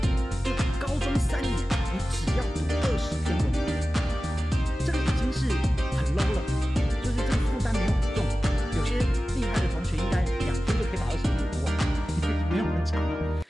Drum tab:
HH |xxoxxxoxxxoxxxox|xxoxxxoxxxoxxxox|xxoxxxoxxxoxxxox|xxoxxxoxxxoxxxox|
SH |xxxxxxxxxxxxxxxx|xxxxxxxxxxxxxxxx|xxxxxxxxxxxxxxxx|xxxxxxxxxxxxxxxx|
CP |----x-------x---|----x-------x---|----x-------x---|----x-------x---|
BD |o---o---o---o---|o---o---o---o---|o---o---o---o---|o---o---o---o---|

HH |xxoxxxoxxxoxxxox|xxoxxxox--------|
SH |xxxxxxxxxxxxxxxx|xxxxxxxx--------|
CP |----x-------x---|----x-----------|
BD |o---o---o---o---|o---o-----------|